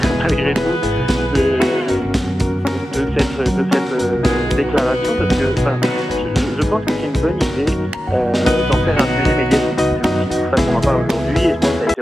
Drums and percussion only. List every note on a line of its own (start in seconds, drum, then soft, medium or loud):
0.03 kick loud
0.03 snare loud
0.03 closed hi-hat loud
0.29 kick medium
0.29 closed hi-hat medium
0.56 finger snap medium
0.56 snare loud
0.56 closed hi-hat medium
0.83 closed hi-hat medium
1.08 kick medium
1.08 snare loud
1.08 closed hi-hat medium
1.35 kick medium
1.35 closed hi-hat medium
1.61 finger snap medium
1.61 snare loud
1.61 closed hi-hat medium
1.88 closed hi-hat medium
2.14 kick loud
2.14 snare loud
2.14 closed hi-hat loud
2.40 kick medium
2.40 closed hi-hat medium
2.67 finger snap medium
2.67 snare medium
2.67 closed hi-hat medium
2.93 closed hi-hat medium
3.19 kick medium
3.19 snare loud
3.19 closed hi-hat medium
3.46 kick medium
3.46 closed hi-hat medium
3.72 finger snap medium
3.72 snare loud
3.72 closed hi-hat medium
3.86 snare soft
3.99 closed hi-hat medium
4.25 kick loud
4.25 snare loud
4.25 closed hi-hat medium
4.51 kick medium
4.51 closed hi-hat medium
4.78 finger snap medium
4.78 snare loud
4.78 closed hi-hat medium
5.04 closed hi-hat medium
5.30 kick loud
5.30 snare loud
5.30 closed hi-hat medium
5.57 kick medium
5.57 closed hi-hat medium
5.83 finger snap medium
5.83 snare loud
5.83 closed hi-hat medium
5.97 snare soft
6.11 closed hi-hat medium
6.36 kick loud
6.36 snare loud
6.36 closed hi-hat loud
6.61 kick medium
6.61 closed hi-hat medium
6.88 finger snap medium
6.88 snare loud
6.88 closed hi-hat medium
7.15 kick medium
7.15 closed hi-hat medium
7.41 kick medium
7.41 snare loud
7.41 closed hi-hat medium
7.67 kick medium
7.67 closed hi-hat medium
7.93 finger snap medium
8.34 snare medium
8.46 kick loud
8.46 snare loud
8.46 closed hi-hat loud
8.72 kick medium
8.72 closed hi-hat medium
8.99 finger snap medium
8.99 snare loud
8.99 closed hi-hat medium
9.25 kick medium
9.25 closed hi-hat medium
9.51 snare loud
9.51 closed hi-hat medium
9.78 closed hi-hat medium
10.04 finger snap medium
10.04 snare loud
10.04 closed hi-hat loud
10.31 closed hi-hat medium
10.57 kick loud
10.57 snare loud
10.57 closed hi-hat loud
10.82 kick medium
10.82 closed hi-hat medium
11.09 finger snap medium
11.09 snare loud
11.09 closed hi-hat medium
11.36 kick medium
11.36 closed hi-hat medium
11.62 snare loud
11.62 closed hi-hat medium
11.89 closed hi-hat loud